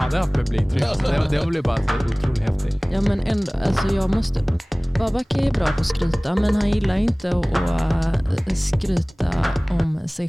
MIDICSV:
0, 0, Header, 1, 3, 480
1, 0, Start_track
1, 0, Tempo, 472441
1, 953, Time_signature, 4, 2, 24, 8
1, 10004, End_track
2, 0, Start_track
2, 0, Title_t, "Analog synth bass"
2, 0, Program_c, 0, 38
2, 0, Note_on_c, 0, 31, 105
2, 713, Note_on_c, 0, 43, 89
2, 728, Note_off_c, 0, 31, 0
2, 795, Note_off_c, 0, 43, 0
2, 952, Note_on_c, 0, 31, 106
2, 1252, Note_off_c, 0, 31, 0
2, 1313, Note_on_c, 0, 31, 91
2, 1395, Note_off_c, 0, 31, 0
2, 1673, Note_on_c, 0, 31, 83
2, 1755, Note_off_c, 0, 31, 0
2, 1793, Note_on_c, 0, 31, 100
2, 2452, Note_off_c, 0, 31, 0
2, 2513, Note_on_c, 0, 31, 98
2, 2812, Note_off_c, 0, 31, 0
2, 2873, Note_on_c, 0, 29, 109
2, 3172, Note_off_c, 0, 29, 0
2, 3233, Note_on_c, 0, 29, 92
2, 3315, Note_off_c, 0, 29, 0
2, 3593, Note_on_c, 0, 29, 85
2, 3675, Note_off_c, 0, 29, 0
2, 3713, Note_on_c, 0, 29, 103
2, 4553, Note_on_c, 0, 41, 92
2, 4569, Note_off_c, 0, 29, 0
2, 4635, Note_off_c, 0, 41, 0
2, 4793, Note_on_c, 0, 29, 104
2, 5092, Note_off_c, 0, 29, 0
2, 5153, Note_on_c, 0, 29, 86
2, 5235, Note_off_c, 0, 29, 0
2, 5513, Note_on_c, 0, 29, 84
2, 5595, Note_off_c, 0, 29, 0
2, 5633, Note_on_c, 0, 29, 103
2, 6292, Note_off_c, 0, 29, 0
2, 6473, Note_on_c, 0, 36, 107
2, 6637, Note_off_c, 0, 36, 0
2, 6713, Note_on_c, 0, 31, 107
2, 7012, Note_off_c, 0, 31, 0
2, 7073, Note_on_c, 0, 31, 90
2, 7155, Note_off_c, 0, 31, 0
2, 7433, Note_on_c, 0, 31, 86
2, 7515, Note_off_c, 0, 31, 0
2, 7552, Note_on_c, 0, 31, 101
2, 8393, Note_on_c, 0, 43, 90
2, 8408, Note_off_c, 0, 31, 0
2, 8475, Note_off_c, 0, 43, 0
2, 8633, Note_on_c, 0, 31, 105
2, 8932, Note_off_c, 0, 31, 0
2, 8992, Note_on_c, 0, 31, 91
2, 9074, Note_off_c, 0, 31, 0
2, 9352, Note_on_c, 0, 31, 87
2, 9434, Note_off_c, 0, 31, 0
2, 9473, Note_on_c, 0, 31, 101
2, 10004, Note_off_c, 0, 31, 0
2, 10004, End_track
3, 0, Start_track
3, 0, Title_t, "Drums"
3, 112, Note_on_c, 9, 42, 51
3, 112, Note_on_c, 9, 69, 84
3, 214, Note_off_c, 9, 42, 0
3, 214, Note_off_c, 9, 69, 0
3, 232, Note_on_c, 9, 69, 84
3, 333, Note_off_c, 9, 69, 0
3, 353, Note_on_c, 9, 36, 123
3, 454, Note_off_c, 9, 36, 0
3, 472, Note_on_c, 9, 42, 74
3, 574, Note_off_c, 9, 42, 0
3, 593, Note_on_c, 9, 36, 107
3, 593, Note_on_c, 9, 45, 94
3, 694, Note_off_c, 9, 36, 0
3, 694, Note_off_c, 9, 45, 0
3, 833, Note_on_c, 9, 26, 52
3, 833, Note_on_c, 9, 36, 106
3, 833, Note_on_c, 9, 42, 37
3, 833, Note_on_c, 9, 69, 85
3, 935, Note_off_c, 9, 26, 0
3, 935, Note_off_c, 9, 36, 0
3, 935, Note_off_c, 9, 42, 0
3, 935, Note_off_c, 9, 69, 0
3, 953, Note_on_c, 9, 42, 77
3, 1014, Note_on_c, 9, 26, 62
3, 1055, Note_off_c, 9, 42, 0
3, 1074, Note_on_c, 9, 42, 37
3, 1115, Note_off_c, 9, 26, 0
3, 1175, Note_off_c, 9, 42, 0
3, 1193, Note_on_c, 9, 36, 122
3, 1193, Note_on_c, 9, 45, 106
3, 1294, Note_off_c, 9, 36, 0
3, 1295, Note_off_c, 9, 45, 0
3, 1313, Note_on_c, 9, 69, 83
3, 1415, Note_off_c, 9, 69, 0
3, 1433, Note_on_c, 9, 36, 98
3, 1433, Note_on_c, 9, 42, 77
3, 1535, Note_off_c, 9, 36, 0
3, 1535, Note_off_c, 9, 42, 0
3, 1553, Note_on_c, 9, 42, 36
3, 1655, Note_off_c, 9, 42, 0
3, 1673, Note_on_c, 9, 36, 105
3, 1775, Note_off_c, 9, 36, 0
3, 1793, Note_on_c, 9, 26, 79
3, 1793, Note_on_c, 9, 42, 51
3, 1793, Note_on_c, 9, 45, 99
3, 1895, Note_off_c, 9, 26, 0
3, 1895, Note_off_c, 9, 42, 0
3, 1895, Note_off_c, 9, 45, 0
3, 1913, Note_on_c, 9, 39, 114
3, 1913, Note_on_c, 9, 42, 81
3, 2015, Note_off_c, 9, 39, 0
3, 2015, Note_off_c, 9, 42, 0
3, 2033, Note_on_c, 9, 36, 116
3, 2033, Note_on_c, 9, 42, 50
3, 2114, Note_off_c, 9, 42, 0
3, 2114, Note_on_c, 9, 42, 41
3, 2135, Note_off_c, 9, 36, 0
3, 2154, Note_on_c, 9, 26, 52
3, 2194, Note_off_c, 9, 42, 0
3, 2194, Note_on_c, 9, 42, 33
3, 2256, Note_off_c, 9, 26, 0
3, 2273, Note_on_c, 9, 36, 109
3, 2296, Note_off_c, 9, 42, 0
3, 2375, Note_off_c, 9, 36, 0
3, 2394, Note_on_c, 9, 42, 79
3, 2495, Note_off_c, 9, 42, 0
3, 2513, Note_on_c, 9, 36, 107
3, 2615, Note_off_c, 9, 36, 0
3, 2634, Note_on_c, 9, 69, 84
3, 2736, Note_off_c, 9, 69, 0
3, 2754, Note_on_c, 9, 42, 36
3, 2856, Note_off_c, 9, 42, 0
3, 2873, Note_on_c, 9, 36, 120
3, 2874, Note_on_c, 9, 26, 63
3, 2874, Note_on_c, 9, 42, 77
3, 2975, Note_off_c, 9, 26, 0
3, 2975, Note_off_c, 9, 36, 0
3, 2975, Note_off_c, 9, 42, 0
3, 2994, Note_on_c, 9, 42, 16
3, 3024, Note_off_c, 9, 42, 0
3, 3024, Note_on_c, 9, 42, 20
3, 3054, Note_off_c, 9, 42, 0
3, 3054, Note_on_c, 9, 42, 25
3, 3084, Note_off_c, 9, 42, 0
3, 3084, Note_on_c, 9, 42, 30
3, 3113, Note_on_c, 9, 36, 102
3, 3114, Note_on_c, 9, 26, 66
3, 3114, Note_on_c, 9, 45, 105
3, 3185, Note_off_c, 9, 42, 0
3, 3215, Note_off_c, 9, 26, 0
3, 3215, Note_off_c, 9, 36, 0
3, 3215, Note_off_c, 9, 45, 0
3, 3353, Note_on_c, 9, 36, 98
3, 3354, Note_on_c, 9, 42, 34
3, 3393, Note_off_c, 9, 42, 0
3, 3393, Note_on_c, 9, 42, 43
3, 3434, Note_off_c, 9, 42, 0
3, 3434, Note_on_c, 9, 42, 46
3, 3455, Note_off_c, 9, 36, 0
3, 3474, Note_off_c, 9, 42, 0
3, 3474, Note_on_c, 9, 42, 56
3, 3514, Note_off_c, 9, 42, 0
3, 3514, Note_on_c, 9, 42, 64
3, 3553, Note_off_c, 9, 42, 0
3, 3553, Note_on_c, 9, 42, 70
3, 3655, Note_off_c, 9, 42, 0
3, 3713, Note_on_c, 9, 36, 110
3, 3714, Note_on_c, 9, 42, 53
3, 3714, Note_on_c, 9, 45, 45
3, 3737, Note_off_c, 9, 36, 0
3, 3737, Note_on_c, 9, 36, 88
3, 3761, Note_off_c, 9, 36, 0
3, 3761, Note_on_c, 9, 36, 75
3, 3785, Note_off_c, 9, 36, 0
3, 3785, Note_on_c, 9, 36, 62
3, 3794, Note_off_c, 9, 45, 0
3, 3794, Note_on_c, 9, 45, 62
3, 3809, Note_off_c, 9, 36, 0
3, 3809, Note_on_c, 9, 36, 49
3, 3815, Note_off_c, 9, 42, 0
3, 3833, Note_on_c, 9, 39, 118
3, 3833, Note_on_c, 9, 42, 78
3, 3873, Note_off_c, 9, 45, 0
3, 3873, Note_on_c, 9, 45, 77
3, 3911, Note_off_c, 9, 36, 0
3, 3935, Note_off_c, 9, 39, 0
3, 3935, Note_off_c, 9, 42, 0
3, 3953, Note_on_c, 9, 36, 105
3, 3954, Note_on_c, 9, 42, 55
3, 3954, Note_on_c, 9, 69, 85
3, 3975, Note_off_c, 9, 45, 0
3, 4055, Note_off_c, 9, 36, 0
3, 4055, Note_off_c, 9, 42, 0
3, 4055, Note_off_c, 9, 69, 0
3, 4074, Note_on_c, 9, 69, 88
3, 4175, Note_off_c, 9, 69, 0
3, 4193, Note_on_c, 9, 36, 101
3, 4295, Note_off_c, 9, 36, 0
3, 4314, Note_on_c, 9, 42, 77
3, 4415, Note_off_c, 9, 42, 0
3, 4434, Note_on_c, 9, 45, 102
3, 4535, Note_off_c, 9, 45, 0
3, 4553, Note_on_c, 9, 36, 113
3, 4655, Note_off_c, 9, 36, 0
3, 4674, Note_on_c, 9, 26, 54
3, 4674, Note_on_c, 9, 42, 38
3, 4674, Note_on_c, 9, 69, 80
3, 4775, Note_off_c, 9, 26, 0
3, 4775, Note_off_c, 9, 42, 0
3, 4775, Note_off_c, 9, 69, 0
3, 4793, Note_on_c, 9, 36, 104
3, 4794, Note_on_c, 9, 26, 65
3, 4794, Note_on_c, 9, 42, 81
3, 4895, Note_off_c, 9, 26, 0
3, 4895, Note_off_c, 9, 36, 0
3, 4895, Note_off_c, 9, 42, 0
3, 4913, Note_on_c, 9, 42, 37
3, 5015, Note_off_c, 9, 42, 0
3, 5033, Note_on_c, 9, 26, 69
3, 5033, Note_on_c, 9, 36, 106
3, 5033, Note_on_c, 9, 45, 99
3, 5135, Note_off_c, 9, 26, 0
3, 5135, Note_off_c, 9, 36, 0
3, 5135, Note_off_c, 9, 45, 0
3, 5153, Note_on_c, 9, 42, 38
3, 5153, Note_on_c, 9, 69, 84
3, 5255, Note_off_c, 9, 42, 0
3, 5255, Note_off_c, 9, 69, 0
3, 5273, Note_on_c, 9, 42, 81
3, 5375, Note_off_c, 9, 42, 0
3, 5393, Note_on_c, 9, 36, 112
3, 5393, Note_on_c, 9, 42, 39
3, 5433, Note_off_c, 9, 36, 0
3, 5433, Note_on_c, 9, 36, 89
3, 5473, Note_off_c, 9, 36, 0
3, 5473, Note_on_c, 9, 36, 75
3, 5495, Note_off_c, 9, 42, 0
3, 5513, Note_off_c, 9, 36, 0
3, 5513, Note_on_c, 9, 36, 62
3, 5553, Note_off_c, 9, 36, 0
3, 5553, Note_on_c, 9, 36, 52
3, 5593, Note_off_c, 9, 36, 0
3, 5593, Note_on_c, 9, 36, 43
3, 5633, Note_off_c, 9, 36, 0
3, 5633, Note_on_c, 9, 26, 86
3, 5633, Note_on_c, 9, 36, 99
3, 5633, Note_on_c, 9, 42, 54
3, 5735, Note_off_c, 9, 26, 0
3, 5735, Note_off_c, 9, 36, 0
3, 5735, Note_off_c, 9, 42, 0
3, 5753, Note_on_c, 9, 39, 117
3, 5753, Note_on_c, 9, 42, 86
3, 5854, Note_off_c, 9, 39, 0
3, 5854, Note_off_c, 9, 42, 0
3, 5873, Note_on_c, 9, 36, 104
3, 5873, Note_on_c, 9, 42, 56
3, 5974, Note_off_c, 9, 36, 0
3, 5974, Note_off_c, 9, 42, 0
3, 5993, Note_on_c, 9, 37, 64
3, 6094, Note_off_c, 9, 37, 0
3, 6113, Note_on_c, 9, 37, 61
3, 6113, Note_on_c, 9, 42, 37
3, 6214, Note_off_c, 9, 37, 0
3, 6214, Note_off_c, 9, 42, 0
3, 6232, Note_on_c, 9, 37, 82
3, 6232, Note_on_c, 9, 42, 83
3, 6233, Note_on_c, 9, 36, 122
3, 6334, Note_off_c, 9, 36, 0
3, 6334, Note_off_c, 9, 37, 0
3, 6334, Note_off_c, 9, 42, 0
3, 6353, Note_on_c, 9, 42, 39
3, 6454, Note_off_c, 9, 42, 0
3, 6473, Note_on_c, 9, 37, 75
3, 6473, Note_on_c, 9, 69, 36
3, 6553, Note_off_c, 9, 69, 0
3, 6553, Note_on_c, 9, 69, 49
3, 6575, Note_off_c, 9, 37, 0
3, 6593, Note_on_c, 9, 37, 89
3, 6593, Note_on_c, 9, 42, 38
3, 6633, Note_off_c, 9, 69, 0
3, 6633, Note_on_c, 9, 69, 66
3, 6695, Note_off_c, 9, 37, 0
3, 6695, Note_off_c, 9, 42, 0
3, 6713, Note_on_c, 9, 26, 63
3, 6713, Note_on_c, 9, 42, 81
3, 6734, Note_off_c, 9, 69, 0
3, 6814, Note_off_c, 9, 26, 0
3, 6814, Note_off_c, 9, 42, 0
3, 6833, Note_on_c, 9, 36, 108
3, 6833, Note_on_c, 9, 42, 39
3, 6934, Note_off_c, 9, 36, 0
3, 6935, Note_off_c, 9, 42, 0
3, 6953, Note_on_c, 9, 26, 67
3, 6953, Note_on_c, 9, 45, 99
3, 7055, Note_off_c, 9, 26, 0
3, 7055, Note_off_c, 9, 45, 0
3, 7193, Note_on_c, 9, 36, 115
3, 7193, Note_on_c, 9, 42, 82
3, 7294, Note_off_c, 9, 36, 0
3, 7294, Note_off_c, 9, 42, 0
3, 7313, Note_on_c, 9, 42, 40
3, 7414, Note_off_c, 9, 42, 0
3, 7433, Note_on_c, 9, 36, 109
3, 7534, Note_off_c, 9, 36, 0
3, 7553, Note_on_c, 9, 26, 84
3, 7553, Note_on_c, 9, 42, 58
3, 7553, Note_on_c, 9, 45, 93
3, 7654, Note_off_c, 9, 26, 0
3, 7654, Note_off_c, 9, 42, 0
3, 7654, Note_off_c, 9, 45, 0
3, 7673, Note_on_c, 9, 36, 112
3, 7673, Note_on_c, 9, 39, 119
3, 7673, Note_on_c, 9, 42, 85
3, 7774, Note_off_c, 9, 36, 0
3, 7774, Note_off_c, 9, 39, 0
3, 7774, Note_off_c, 9, 42, 0
3, 7792, Note_on_c, 9, 69, 77
3, 7894, Note_off_c, 9, 69, 0
3, 7912, Note_on_c, 9, 26, 57
3, 7912, Note_on_c, 9, 69, 78
3, 8014, Note_off_c, 9, 26, 0
3, 8014, Note_off_c, 9, 69, 0
3, 8032, Note_on_c, 9, 36, 121
3, 8134, Note_off_c, 9, 36, 0
3, 8152, Note_on_c, 9, 42, 86
3, 8254, Note_off_c, 9, 42, 0
3, 8272, Note_on_c, 9, 36, 108
3, 8272, Note_on_c, 9, 45, 95
3, 8374, Note_off_c, 9, 36, 0
3, 8374, Note_off_c, 9, 45, 0
3, 8512, Note_on_c, 9, 26, 56
3, 8512, Note_on_c, 9, 36, 102
3, 8512, Note_on_c, 9, 42, 39
3, 8512, Note_on_c, 9, 69, 78
3, 8614, Note_off_c, 9, 26, 0
3, 8614, Note_off_c, 9, 36, 0
3, 8614, Note_off_c, 9, 42, 0
3, 8614, Note_off_c, 9, 69, 0
3, 8632, Note_on_c, 9, 26, 63
3, 8632, Note_on_c, 9, 42, 82
3, 8733, Note_off_c, 9, 26, 0
3, 8733, Note_off_c, 9, 42, 0
3, 8753, Note_on_c, 9, 42, 41
3, 8854, Note_off_c, 9, 42, 0
3, 8872, Note_on_c, 9, 36, 127
3, 8872, Note_on_c, 9, 45, 94
3, 8974, Note_off_c, 9, 36, 0
3, 8974, Note_off_c, 9, 45, 0
3, 8992, Note_on_c, 9, 69, 77
3, 9094, Note_off_c, 9, 69, 0
3, 9112, Note_on_c, 9, 42, 84
3, 9113, Note_on_c, 9, 36, 113
3, 9214, Note_off_c, 9, 36, 0
3, 9214, Note_off_c, 9, 42, 0
3, 9232, Note_on_c, 9, 42, 40
3, 9334, Note_off_c, 9, 42, 0
3, 9353, Note_on_c, 9, 36, 113
3, 9454, Note_off_c, 9, 36, 0
3, 9473, Note_on_c, 9, 26, 81
3, 9473, Note_on_c, 9, 42, 58
3, 9532, Note_on_c, 9, 45, 90
3, 9574, Note_off_c, 9, 26, 0
3, 9574, Note_off_c, 9, 42, 0
3, 9592, Note_on_c, 9, 39, 125
3, 9592, Note_on_c, 9, 42, 82
3, 9633, Note_off_c, 9, 45, 0
3, 9694, Note_off_c, 9, 39, 0
3, 9694, Note_off_c, 9, 42, 0
3, 9712, Note_on_c, 9, 42, 56
3, 9713, Note_on_c, 9, 36, 127
3, 9814, Note_off_c, 9, 36, 0
3, 9814, Note_off_c, 9, 42, 0
3, 9833, Note_on_c, 9, 26, 55
3, 9934, Note_off_c, 9, 26, 0
3, 9953, Note_on_c, 9, 36, 113
3, 10004, Note_off_c, 9, 36, 0
3, 10004, End_track
0, 0, End_of_file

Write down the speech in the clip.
hade haft publik Alltså den, den blev bara så otroligt häftig. Ja men ändå, alltså jag måste Babak är bra på att skryta men han gillar inte att, äh, skryta om sig